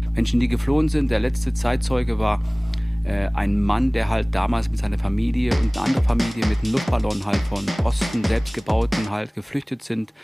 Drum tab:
HH |----------------|----------------|----------------|xxoxxxoxxxoxxxox|
SD |----------------|----------------|----------------|o--o--o-o--o----|
BD |----------------|----------------|----------------|o---o---o---o---|

HH |xxoxxxoxxxoxxxox|
SD |o--o--o-o-----o-|
BD |o---o---o---o---|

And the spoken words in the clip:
Menschen, die geflohen sind. Der letzte Zeitzeuge war äh, ein Mann, der halt damals mit seiner Familie und eine andere Familie mit einem Luftballon halt von Osten selbstgebauten halt geflüchtet sind.